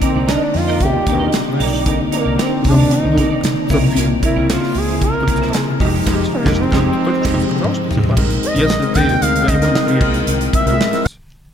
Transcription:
Already playing: D3 A#3 C4 D#4
0.01 C4 D#4 A#4 D5, kick, closed hi-hat
0.14 C2 A#3 C4 D4 D#4 A#4 D5
0.27 D4 D#4 A#4 D#5, snare, closed hi-hat
0.41 muted clean electric guitar stroke
0.54 F2 F4, muted clean electric guitar stroke, snare, open hi-hat
0.67 D#4 A#4 D#5
0.80 D#2 G4, muted clean electric guitar stroke, kick, closed hi-hat
0.93 muted clean electric guitar stroke
1.06 D#2 A#3 C4 D4 D#4 A#4 D5, kick, closed hi-hat
1.19 D#4 A#4 D#5
1.32 muted clean electric guitar stroke, snare, closed hi-hat
1.45 muted clean electric guitar stroke
1.59 B1 D#4 A#4 D5, open hi-hat
1.73 D#4 A#4 D5
1.85 C2 D3 A#3 C4 D#4 A#4 D5, kick, closed hi-hat
2.00 muted clean electric guitar stroke
2.11 A#3 C4 D4 D#4 A#4 D5, closed hi-hat
2.25 C2 D#4 A#4 D5
2.38 C4 D#4 A#4 D5, snare, closed hi-hat
2.51 muted clean electric guitar stroke
2.64 D2 D#3 A#3 C4 D4 D#4, muted clean electric guitar stroke, kick, open hi-hat
2.78 D#4 A#4 D5
2.91 D#4, muted clean electric guitar stroke, closed hi-hat
3.04 C2, muted clean electric guitar stroke
3.17 C3 D#4 A#4 D5, kick, closed hi-hat
3.30 D#4 A#4 D5
3.43 C3, muted clean electric guitar stroke, snare, closed hi-hat
3.57 muted clean electric guitar stroke
3.70 C2 C#3 A#3 C4 C#4 E4 A#4, kick, open hi-hat
3.83 B1 C#4 E4 A#4
3.96 C2 C#4 E4 A#4, closed hi-hat
4.10 muted clean electric guitar stroke
4.23 C#4 E4 A#4, kick, closed hi-hat
4.36 C2 C#3 A#3 C4 C#4 E4 A#4
4.49 C#4 E4 F4 C5, snare, closed hi-hat
4.63 muted clean electric guitar stroke, snare
4.75 C#2 G#4, muted clean electric guitar stroke, open hi-hat
4.88 C#4 E4 C5
5.02 C2 A#4, muted clean electric guitar stroke, kick, closed hi-hat
5.15 muted clean electric guitar stroke
5.27 C2 C#3 A#3 C4 C#4 E4 A#4, kick, closed hi-hat
5.41 C#4 E4 C5, snare
5.53 muted clean electric guitar stroke, snare, closed hi-hat
5.58 G#4
5.68 muted clean electric guitar stroke
5.79 F1 F3 G#3 D#4 F#4 G4, kick, open hi-hat
5.87 G4
5.93 G#3 D#4 G4
6.06 F1 F3 G#3 D#4 G4, kick, snare, crash
6.14 G4
6.34 A#3
6.45 F1 F3 G#3 D#4 G4, kick, snare
6.60 C4
6.72 F1 F3 G#3 D#4 G4, kick, snare
6.86 C4
7.24 F1 F3 G#3 D#4 G4, kick, snare, crash
7.51 mid tom
7.64 mid tom
7.91 floor tom
8.04 floor tom
8.17 A#1 G#3 C4 D#4 A#4, kick, crash
8.30 closed hi-hat
8.43 D#5, closed hi-hat
8.55 A#1 G#3 C4 D#4 A#4 D#5, closed hi-hat
8.70 snare
8.82 G#3 C4 D#4 A#4, closed hi-hat
8.95 D#2 G5, kick, closed hi-hat
9.09 closed hi-hat
9.21 D2 G#3 C4 D#4 A#4 F5, closed hi-hat
9.36 closed hi-hat
9.47 D2 D#5, kick, closed hi-hat
9.61 G#3 C4 D#4 A#4, snare, closed hi-hat
9.75 snare
9.87 G#3 C4 D#4 A#4, closed hi-hat
10.00 C2 G#3 C4 E4 A#4, kick, crash
10.14 closed hi-hat
10.27 C2, closed hi-hat
10.41 closed hi-hat
10.53 E5, kick, closed hi-hat
10.66 C2 G#3 C4 E4 A#4 E5, closed hi-hat
10.81 snare
10.93 G#3 C4 E4 A#4, snare, closed hi-hat

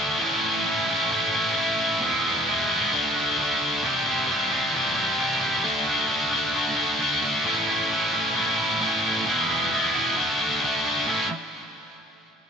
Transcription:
Already playing: D3 A3 D4 F#4
0.19 A2 E3 A3 C#4 E4
0.65 E3 A3 C#4 E4
0.88 A3 C#4 E4
1.10 A2 E3 A3 C#4 E4
1.33 A3 C#4 E4
1.55 E3 A3 C#4 E4
2.00 E2 B2 E3 G#3 B3 E4
2.47 E3 G#3 B3 E4
2.69 E3 G#3 B3 E4
2.92 D3 A3 D4 F#4
3.16 A3 D4 F#4
3.39 D3 A3 D4 F#4
3.83 C3 E3 G3 C4 G4
4.05 G3 C4 G4
4.28 E3 G3 C4 G4
4.51 C3 E3 G3 C4 G4
4.73 E3 G3 C4 G4
4.95 G3 C4 G4
5.18 C3 E3 G3 C4 G4
5.41 G3 C4 G4
5.64 D3 A3 D4 F#4
5.85 A3 D4 F#4
6.07 D3 A3 D4 F#4
6.31 D3 A3 D4 F#4
6.54 D3 A3 D4 F#4
6.76 A3 D4 F#4
6.99 D3 A3 D4 F#4
7.22 A3 D4 F#4
7.44 A2 E3 A3 C#4 E4
7.67 A3 C#4 E4
7.89 E3 A3 C#4
7.93 E4
8.12 A2 E3 A3 C#4 E4
8.34 E3 A3 C#4 E4
8.57 A3 C#4 E4
8.80 A2 E3 A3 C#4 E4
9.02 A3 C#4 E4
9.25 E2 B2 E3 G#3 B3 E4
9.48 E3 G#3 B3 E4
9.71 E3 G#3 B3 E4
9.94 E2 B2 E3 G#3 B3 E4
10.16 D3 A3 D4 F#4
10.38 A3 D4 F#4
10.61 D3 A3 D4 F#4
10.84 A3 D4 F#4
11.07 A2 E3 A3 C#4 E4

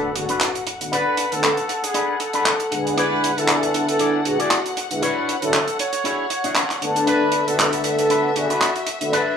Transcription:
Already playing: D4 A4 B4 F#5, impact
0.15 D4 F#4 A4 B4 G#5, closed hi-hat
0.29 D4 A4 B4, closed hi-hat
0.41 clap, closed hi-hat
0.55 closed hi-hat
0.66 muted clean electric guitar stroke, closed hi-hat
0.80 D4 A4 B4 F#5, closed hi-hat
0.91 D4 A4 B4, closed hi-hat
1.17 closed hi-hat
1.32 D4 A4 B4 F#5, closed hi-hat
1.43 clap, closed hi-hat
1.57 muted clean electric guitar stroke, closed hi-hat
1.68 muted clean electric guitar stroke, closed hi-hat
1.82 G#4, muted clean electric guitar stroke, closed hi-hat
1.94 D4 A4 B4, closed hi-hat
2.20 A4, closed hi-hat
2.33 D4 A4 B4, closed hi-hat
2.46 clap, closed hi-hat
2.60 closed hi-hat
2.71 D4 G#4 B4 G#5, muted clean electric guitar stroke, closed hi-hat
2.87 closed hi-hat
2.97 E4 G#4 B4 D5, closed hi-hat
3.24 closed hi-hat
3.36 D4 A4 B4 E5 G#5, closed hi-hat
3.48 clap, closed hi-hat
3.62 muted clean electric guitar stroke, closed hi-hat
3.74 muted clean electric guitar stroke, closed hi-hat
3.88 A4, muted clean electric guitar stroke, closed hi-hat
3.99 E4 G#4 D5, closed hi-hat
4.25 D4 F#4 G#4 B4 F#5, closed hi-hat
4.39 E4 G#4 D5, closed hi-hat
4.51 clap, closed hi-hat
4.66 closed hi-hat
4.77 muted clean electric guitar stroke, closed hi-hat
4.91 D4 G#4 B4 E5, closed hi-hat
5.02 D4 E4 F#4 B4 C#5, closed hi-hat
5.29 closed hi-hat
5.42 D4 F#4 A4 C#5 E5, closed hi-hat
5.53 clap, closed hi-hat
5.67 muted clean electric guitar stroke, closed hi-hat
5.79 C#5, muted clean electric guitar stroke, closed hi-hat
5.92 muted clean electric guitar stroke, closed hi-hat
6.04 D4 E4 F#4 G#4, closed hi-hat
6.30 closed hi-hat
6.44 D4 E4 F#4 C#5, closed hi-hat
6.55 clap, closed hi-hat
6.70 clap, closed hi-hat
6.81 D4 A4 B4 A5, muted clean electric guitar stroke, closed hi-hat
6.96 closed hi-hat
7.07 D4 A4 B4 E5, closed hi-hat
7.32 closed hi-hat
7.46 D4 A4 B4 F#5, closed hi-hat
7.59 clap, closed hi-hat
7.73 muted clean electric guitar stroke, closed hi-hat
7.84 muted clean electric guitar stroke, closed hi-hat
7.98 A4, muted clean electric guitar stroke, closed hi-hat
8.10 D4 A4 B4, closed hi-hat
8.35 D4 F#4 A4 B4 G#5, closed hi-hat
8.49 D4 A4 B4, closed hi-hat
8.61 clap, closed hi-hat
8.76 closed hi-hat
8.87 muted clean electric guitar stroke, closed hi-hat
9.01 D4 A4 B4 F#5, closed hi-hat
9.12 D4 A4 B4, closed hi-hat

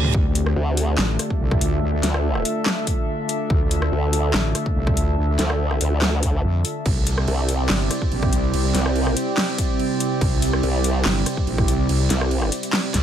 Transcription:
Already playing: D2 C3 A3 C4 E4 G4 D5, reverse cymbal
0.04 mid tom
0.14 D2 D3 D4 F4, kick
0.35 closed hi-hat
0.46 A4, cross-stick
0.56 D2
0.77 closed hi-hat
0.88 E5
0.98 A1, snare, clap
1.19 cross-stick, closed hi-hat
1.30 kick
1.40 C2
1.51 kick, cross-stick
1.61 D2, closed hi-hat
1.82 D2
2.03 D2, snare, closed hi-hat
2.14 cross-stick
2.35 cross-stick
2.45 closed hi-hat
2.66 snare, clap
2.87 kick, closed hi-hat
3.29 closed hi-hat
3.50 D2, kick
3.71 closed hi-hat
3.82 cross-stick
3.92 D2
4.13 closed hi-hat
4.34 A1, snare, clap
4.55 cross-stick, closed hi-hat
4.66 kick
4.76 C2
4.87 kick, cross-stick
4.97 D2, closed hi-hat
5.18 D2
5.39 D2, snare, closed hi-hat
5.50 cross-stick
5.71 cross-stick
5.81 D2, closed hi-hat
6.02 snare, clap
6.23 kick, closed hi-hat
6.44 F2
6.65 closed hi-hat
6.86 C2 C3 G3 C4 E4, kick, crash
6.97 G4 D5
7.07 closed hi-hat
7.18 cross-stick
7.28 C2, crash
7.49 closed hi-hat
7.70 G1, snare, clap, crash
7.91 cross-stick, closed hi-hat
8.02 kick
8.12 A#1, crash
8.23 kick, cross-stick
8.33 C2, closed hi-hat
8.53 C2, crash
8.74 C2, snare, closed hi-hat
8.86 cross-stick
8.96 crash
9.07 cross-stick
9.17 closed hi-hat
9.38 snare, clap, crash
9.58 kick, closed hi-hat
9.79 crash
10.00 closed hi-hat
10.21 C2, kick, crash
10.42 closed hi-hat
10.53 cross-stick
10.63 C2, crash
10.84 closed hi-hat
11.05 G1, snare, clap, crash
11.26 cross-stick, closed hi-hat
11.37 kick
11.47 A#1, crash
11.58 kick, cross-stick
11.68 C2, closed hi-hat
11.89 C2, crash
12.10 C2, snare, closed hi-hat
12.21 cross-stick
12.31 crash
12.42 cross-stick
12.52 closed hi-hat
12.63 closed hi-hat
12.73 snare, clap, crash
12.94 C2, kick, snare, closed hi-hat

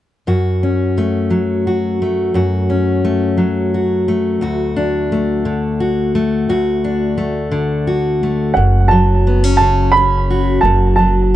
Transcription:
0.27 F#2 F#4
0.63 C#4
0.98 A3
1.30 F#3
1.67 F#4
2.02 A3
2.34 F#2 F#4
2.70 C#4
3.05 A3
3.37 F#3
3.74 F#4
4.08 A3
4.41 D2 F#4
4.76 D4
5.12 A3
5.45 D3
5.80 F#4
6.15 A3
6.49 D2 F#4
6.84 D4
7.18 A3
7.51 D3
7.87 F#4
8.23 A3
8.54 F#1 F#2 F#5
8.88 F#3 A5
9.27 B3
9.44 C#4
9.57 C#3 A5
9.92 B5
9.97 C#4
10.30 F#4
10.61 F#1 F#2 A5
10.96 F#3 A5

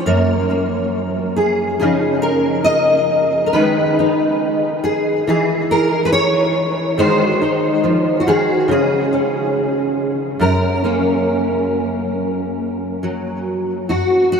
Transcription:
0.06 F#2 A#3 A#4
0.50 A#3
1.36 G#4
1.80 C#3 F3 D#4 G#4
2.22 A#4
2.64 D#5
3.46 A#4
3.53 D#3 G#3 D#4 B4
3.99 D#4
4.84 G#4
5.27 E3 G#4
5.71 A#4
6.05 B4
6.12 C#5
6.98 D#3 G#3 D#4 F#4 C5
7.42 D#4
7.84 F3
8.20 F#4
8.27 D#3 G#4
8.68 C#3 G#4
9.13 C#4
10.39 F#2 A#4
10.84 A#3 C#4
13.03 F#3
13.89 F#2 F#4
14.32 F#4

